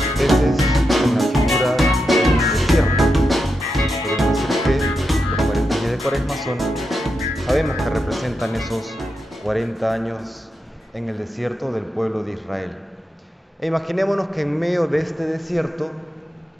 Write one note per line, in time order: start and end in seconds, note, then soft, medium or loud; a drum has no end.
0.00 0.11 E3 medium
0.00 0.11 A3 medium
0.00 0.13 A3 loud
0.00 0.11 C#4 medium
0.00 0.13 G#4 loud
0.00 0.12 G#4 medium
0.00 0.13 C#5 loud
0.00 closed hi-hat medium
0.15 0.27 A#1 loud
0.15 muted clean electric guitar stroke medium
0.15 snare soft
0.15 closed hi-hat medium
0.29 0.53 B1 loud
0.29 0.57 A3 loud
0.29 0.58 C#4 loud
0.29 0.58 D#4 medium
0.29 0.58 F#4 loud
0.29 kick loud
0.29 closed hi-hat medium
0.58 0.72 B1 medium
0.58 0.74 F#3 loud
0.58 0.74 C#4 medium
0.58 0.74 D#4 loud
0.58 0.74 A4 medium
0.58 kick medium
0.58 closed hi-hat medium
0.75 kick medium
0.75 closed hi-hat medium
0.89 1.04 A3 medium
0.89 1.04 C#4 medium
0.89 1.04 D#4 medium
0.89 1.05 F#4 medium
0.89 muted fingered electric bass stroke soft
0.89 muted clean electric guitar stroke soft
0.89 snare loud
1.04 1.16 B2 medium
1.04 muted clean electric guitar stroke soft
1.04 closed hi-hat soft
1.19 1.41 A3 medium
1.19 1.41 C#4 medium
1.19 1.41 D#4 medium
1.19 1.41 G#4 medium
1.19 closed hi-hat medium
1.35 1.46 C#2 medium
1.35 1.47 F#3 medium
1.35 1.47 C#4 medium
1.35 1.47 D#4 medium
1.35 1.48 A4 medium
1.35 kick medium
1.35 closed hi-hat soft
1.48 1.58 A3 medium
1.48 1.58 F#4 loud
1.48 1.58 C#5 loud
1.48 muted clean electric guitar stroke medium
1.48 closed hi-hat medium
1.64 1.72 D#4 loud
1.64 1.72 F#4 loud
1.64 muted clean electric guitar stroke soft
1.64 closed hi-hat soft
1.78 2.03 B1 medium
1.78 1.99 F#3 medium
1.78 1.90 A3 medium
1.78 1.94 C#4 loud
1.78 1.87 D#4 soft
1.78 1.93 D#4 medium
1.78 1.90 F#4 medium
1.78 1.88 F#4 soft
1.78 1.93 A4 medium
1.78 1.90 C#5 medium
1.78 kick loud
1.78 closed hi-hat medium
1.93 2.02 D#4 soft
1.93 2.03 F#4 soft
1.93 muted clean electric guitar stroke medium
1.93 closed hi-hat medium
2.08 2.37 A3 medium
2.08 2.53 A3 loud
2.08 2.38 C#4 medium
2.08 2.38 D#4 medium
2.08 2.53 F#4 medium
2.08 2.38 F#4 loud
2.08 2.53 C#5 loud
2.08 muted clean electric guitar stroke soft
2.08 muted fingered electric bass stroke soft
2.08 snare loud
2.24 2.36 D#2 medium
2.24 kick loud
2.24 closed hi-hat soft
2.38 2.50 F#3 medium
2.38 2.51 C#4 medium
2.38 2.51 D#4 medium
2.38 2.51 A4 medium
2.38 open hi-hat medium
2.54 2.66 F1 loud
2.54 muted clean electric guitar stroke soft
2.54 snare soft
2.54 closed hi-hat medium
2.69 3.15 F#1 loud
2.69 2.97 E3 medium
2.69 2.97 A3 medium
2.69 2.97 C#4 medium
2.69 2.98 G#4 medium
2.69 kick loud
2.69 closed hi-hat medium
2.99 3.34 A3 loud
2.99 3.34 C#4 loud
2.99 3.35 E4 loud
2.99 3.35 G#4 loud
2.99 kick medium
2.99 closed hi-hat medium
3.15 3.26 E1 loud
3.15 muted clean electric guitar stroke soft
3.15 kick loud
3.15 closed hi-hat medium
3.30 muted clean electric guitar stroke soft
3.30 snare loud
3.44 3.56 F#1 loud
3.44 muted clean electric guitar stroke soft
3.44 closed hi-hat soft
3.60 3.80 E3 medium
3.60 3.77 A3 medium
3.60 3.77 C#4 medium
3.60 3.76 G#4 medium
3.60 open hi-hat medium
3.74 3.86 F#1 medium
3.74 3.85 A3 medium
3.74 3.82 E4 soft
3.74 3.85 G#4 medium
3.74 3.83 A4 soft
3.74 3.85 C#5 loud
3.74 muted clean electric guitar stroke medium
3.74 kick medium
3.74 closed hi-hat soft
3.88 4.05 E3 medium
3.88 4.05 A3 loud
3.88 4.05 C#4 loud
3.88 3.96 E4 soft
3.88 3.97 G#4 soft
3.88 4.05 G#4 loud
3.88 closed hi-hat medium
4.05 4.15 A3 loud
4.05 4.12 E4 medium
4.05 4.15 G#4 medium
4.05 4.12 G#4 medium
4.05 4.14 C#5 loud
4.05 closed hi-hat soft
4.19 4.43 A1 medium
4.19 4.41 A3 loud
4.19 4.41 C#4 loud
4.19 4.41 E4 loud
4.19 4.42 G#4 loud
4.19 muted clean electric guitar stroke soft
4.19 kick loud
4.19 closed hi-hat medium
4.34 4.47 E3 medium
4.34 4.46 A3 medium
4.34 4.46 C#4 medium
4.34 4.46 G#4 medium
4.34 snare soft
4.34 closed hi-hat medium
4.49 4.64 E3 medium
4.49 4.65 A3 medium
4.49 4.65 C#4 loud
4.49 4.65 A4 medium
4.49 snare loud
4.65 4.76 F#1 loud
4.65 5.00 A3 medium
4.65 5.00 C#4 medium
4.65 5.00 E4 medium
4.65 5.00 G#4 loud
4.65 muted clean electric guitar stroke soft
4.65 kick loud
4.78 4.91 E1 medium
4.78 4.91 E3 medium
4.78 4.92 A3 medium
4.78 4.92 C#4 medium
4.78 4.92 G#4 medium
4.78 closed hi-hat medium
4.94 5.06 F1 medium
4.94 muted clean electric guitar stroke soft
4.94 snare soft
4.94 closed hi-hat medium
5.09 5.46 F#1 loud
5.09 5.21 D#3 medium
5.09 5.22 G#3 medium
5.09 5.23 C4 medium
5.09 5.23 G4 medium
5.09 kick loud
5.09 closed hi-hat loud
5.21 5.37 E3 medium
5.21 5.38 A3 medium
5.21 5.38 C#4 medium
5.21 5.38 G#4 medium
5.38 5.74 A3 loud
5.38 5.74 C#4 loud
5.38 5.75 E4 loud
5.38 5.75 G#4 loud
5.38 kick medium
5.38 closed hi-hat medium
5.55 5.66 A1 medium
5.55 muted clean electric guitar stroke soft
5.55 kick medium
5.55 closed hi-hat soft
5.70 muted clean electric guitar stroke soft
5.70 snare loud
5.85 5.97 B1 loud
5.85 muted clean electric guitar stroke soft
5.85 closed hi-hat soft
5.99 6.14 E3 medium
5.99 6.14 A3 medium
5.99 6.14 C#4 medium
5.99 6.14 G#4 medium
5.99 closed hi-hat medium
6.14 6.26 C#2 medium
6.14 6.22 E4 soft
6.14 6.22 G#4 soft
6.14 muted clean electric guitar stroke medium
6.14 kick medium
6.14 closed hi-hat soft
6.29 6.49 E3 loud
6.29 6.49 A3 medium
6.29 6.50 C#4 medium
6.29 6.37 E4 soft
6.29 6.38 G#4 soft
6.29 6.50 G#4 loud
6.29 closed hi-hat medium
6.45 6.52 E4 medium
6.45 6.53 G#4 loud
6.59 6.83 A1 medium
6.59 6.81 A3 loud
6.59 6.81 C#4 loud
6.59 6.81 E4 loud
6.59 6.81 G#4 loud
6.59 muted clean electric guitar stroke soft
6.59 closed hi-hat medium
6.75 6.86 E3 medium
6.75 6.86 A3 medium
6.75 6.85 C#4 medium
6.75 6.85 G#4 medium
6.75 snare soft
6.75 closed hi-hat medium
6.90 7.04 E3 medium
6.90 7.04 A3 medium
6.90 7.05 C#4 medium
6.90 7.05 A4 loud
6.90 snare loud
7.05 7.17 B1 medium
7.05 7.40 A3 loud
7.05 7.40 C#4 medium
7.05 7.40 E4 medium
7.05 7.41 A4 loud
7.05 muted clean electric guitar stroke medium
7.05 kick medium
7.05 closed hi-hat soft
7.19 7.32 E1 medium
7.19 7.31 E3 medium
7.19 7.31 A3 medium
7.19 7.32 C#4 medium
7.19 7.32 G#4 medium
7.19 closed hi-hat medium
7.35 7.47 F1 medium
7.35 muted clean electric guitar stroke soft
7.35 snare soft
7.35 closed hi-hat soft
7.49 7.95 F#1 medium
7.49 7.77 E3 medium
7.49 7.77 A3 medium
7.49 7.77 C#4 medium
7.49 7.78 G#4 medium
7.49 kick loud
7.49 closed hi-hat medium
7.65 closed hi-hat soft
7.78 8.14 A3 loud
7.78 8.15 C#4 loud
7.78 8.15 E4 loud
7.78 8.15 G#4 loud
7.78 kick medium
7.78 closed hi-hat medium
7.95 8.06 E1 loud
7.95 muted clean electric guitar stroke soft
7.95 kick medium
7.95 closed hi-hat medium
8.08 muted clean electric guitar stroke soft
8.08 snare loud
8.25 8.37 F#1 medium
8.25 muted clean electric guitar stroke soft
8.25 closed hi-hat soft
8.39 8.54 E3 medium
8.39 8.54 A3 medium
8.39 8.54 C#4 medium
8.39 8.55 G#4 medium
8.39 closed hi-hat medium
8.55 8.66 F#1 medium
8.55 8.66 A3 medium
8.55 8.62 E4 soft
8.55 8.63 G#4 soft
8.55 8.65 G#4 medium
8.55 8.65 C#5 loud
8.55 muted clean electric guitar stroke medium
8.55 kick medium
8.55 closed hi-hat medium
8.68 8.84 E3 medium
8.68 8.84 A3 medium
8.68 8.85 C#4 loud
8.68 8.76 E4 soft
8.68 8.77 G#4 soft
8.68 8.85 G#4 medium
8.68 closed hi-hat medium
8.84 9.23 A3 medium
8.84 8.91 E4 medium
8.84 8.92 G#4 loud
8.84 9.23 G#4 loud
8.84 9.23 C#5 loud
8.98 9.23 A1 medium
8.98 9.20 A3 loud
8.98 9.20 C#4 loud
8.98 9.21 E4 loud
8.98 9.21 F#4 loud
8.98 muted clean electric guitar stroke soft
8.98 kick loud
8.98 closed hi-hat medium
9.16 9.26 E3 medium
9.16 9.26 A3 medium
9.16 9.26 C#4 medium
9.16 9.26 G#4 medium
9.16 snare soft
9.16 closed hi-hat medium
9.28 9.44 E3 medium
9.28 9.44 A3 medium
9.28 9.44 C#4 medium
9.28 9.44 A4 loud
9.28 snare loud
9.44 9.57 F#1 loud
9.44 9.79 A3 medium
9.44 9.80 C#4 medium
9.44 9.80 E4 medium
9.44 9.80 B4 loud
9.44 muted clean electric guitar stroke medium
9.44 kick medium
9.44 closed hi-hat soft
9.59 9.76 A1 medium
9.59 9.71 E3 medium
9.59 9.71 A3 medium
9.59 9.71 C#4 medium
9.59 9.71 G#4 medium
9.59 closed hi-hat medium
9.75 9.87 A#1 loud
9.75 muted clean electric guitar stroke soft
9.75 snare soft
9.75 closed hi-hat soft
9.89 10.26 B1 loud
9.89 10.18 F#3 medium
9.89 10.18 C#4 medium
9.89 10.18 D#4 medium
9.89 10.18 A4 medium
9.89 kick loud
9.89 closed hi-hat loud
10.06 closed hi-hat soft
10.18 10.54 A3 loud
10.18 10.54 C#4 loud
10.18 10.54 D#4 loud
10.18 10.55 F#4 loud
10.18 kick medium
10.18 closed hi-hat medium
10.35 10.46 C#2 medium
10.35 muted clean electric guitar stroke soft
10.35 kick medium
10.35 closed hi-hat medium
10.50 muted clean electric guitar stroke soft
10.50 snare loud
10.65 10.77 D#2 medium
10.65 muted clean electric guitar stroke soft
10.65 closed hi-hat soft
10.79 10.94 F#3 medium
10.79 10.94 C#4 medium
10.79 10.94 D#4 loud
10.79 10.94 A4 loud
10.79 closed hi-hat medium
10.95 11.06 F#2 medium
10.95 11.02 D#4 soft
10.95 11.03 F#4 soft
10.95 muted clean electric guitar stroke medium
10.95 kick medium
10.95 closed hi-hat soft
11.07 11.23 F#3 medium
11.07 11.24 C#4 medium
11.07 11.17 D#4 soft
11.07 11.24 D#4 loud
11.07 11.24 A4 loud
11.07 11.17 A4 soft
11.07 closed hi-hat medium
11.24 11.31 D#4 medium
11.24 11.32 F#4 loud
11.38 11.63 C#2 medium
11.38 muted clean electric guitar stroke soft
11.38 kick loud
11.38 closed hi-hat medium
11.54 11.65 F#3 soft
11.54 11.65 C#4 soft
11.54 11.65 D#4 soft
11.54 11.65 A4 medium
11.54 11.83 C#5 medium
11.54 closed hi-hat medium
11.68 11.82 F#1 medium
11.68 11.83 F#3 medium
11.68 11.83 C#4 medium
11.68 11.83 D#4 medium
11.68 11.83 B4 medium
11.68 snare loud
11.84 11.98 D#5 medium
11.84 muted clean electric guitar stroke soft
11.84 kick loud
11.98 12.15 A1 medium
11.98 12.10 F#3 medium
11.98 12.10 C#4 medium
11.98 12.11 D#4 medium
11.98 12.11 A4 medium
11.98 12.14 F#5 medium
11.98 open hi-hat medium
12.15 12.26 A#1 loud
12.15 12.44 D#5 medium
12.15 muted clean electric guitar stroke soft
12.15 snare soft
12.15 closed hi-hat soft